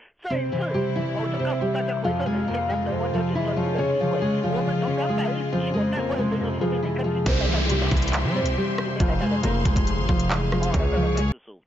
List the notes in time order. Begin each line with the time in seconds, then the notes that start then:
0.30 C2 C3 G3 C4 E4 C5
0.52 C3 E3 E4
0.74 C3 G3 G4
0.96 E3 E4
1.17 C3 E5
1.39 C3 C4 C5
1.61 G3 C4 G4
1.83 C5
2.04 F2 F3 G#3 F4 F5
2.26 F2 G#3 G#4
2.48 F2 A#3 A#4
2.70 C3 G#3 G#4
2.91 F2 C5
3.13 F2 F3 F4
3.35 E3 G#3 E4
3.56 F3 C4 F4 C#5
3.78 C#2 C#3 C#4 C#5
4.00 C#3 F3 F4
4.22 C#3 G#3 G#4
4.43 F3 F4
4.65 C#3 F5
4.87 C#3 C#4 C#5
5.09 G#3 C#4 G#4
5.30 C#5
5.52 F2 C3 F3 F4 C5
5.74 F2 G#3 G#4
5.96 F2 A#3 A#4
6.17 C3 G#3 G#4
6.39 F2
6.61 F2 F3 F4 G#4
6.83 E3 G#3 E4
7.04 F3 C4 F4
7.26 C2 C3 C4 G4 C5 E5 C6, kick, closed hi-hat, downlifter
7.48 C3 E3 E4
7.70 C3 G3 G4, closed hi-hat
7.91 C2 E3 E4, kick, closed hi-hat
7.97 closed hi-hat
8.02 closed hi-hat
8.08 closed hi-hat
8.13 C3, clap, closed hi-hat
8.24 G3
8.35 C3 C4 C5
8.40 C2
8.46 closed hi-hat
8.56 G3 C4 G4
8.78 C5, cross-stick
9.00 F1 F2 F3 F4 G#4 F5 C6, kick, closed hi-hat
9.22 F2 G#3 G#4
9.43 F1 F2 A#3 A#4, closed hi-hat
9.65 F1 C3 G#3 G#4, kick, closed hi-hat
9.76 F1, kick, closed hi-hat
9.87 F2, closed hi-hat
9.98 G#1
10.09 F1 F2 F3 F4, kick
10.20 closed hi-hat
10.30 E3 G#3 E4, clap
10.52 F3 C4 F4, cross-stick
10.63 closed hi-hat
10.74 C#2 C#3 C#4 C#5 C#6, kick, closed hi-hat
10.96 C#3 F3 F4
11.07 C2
11.17 C#3 G#3 G#4, closed hi-hat
11.23 C#2